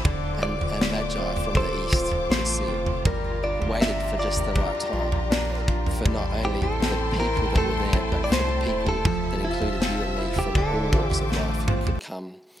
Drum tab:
SD |----o-------o---|----o-------o---|----o-------o---|----o-------o---|
T2 |----------------|----------------|----------------|--------------o-|
FT |o--o---oo--o---o|o--o---oo--o---o|o--o---oo--o---o|o--o---oo--o---o|
BD |o-------o-o-----|o-------o-----o-|o-------o-o-----|o-------o-o-----|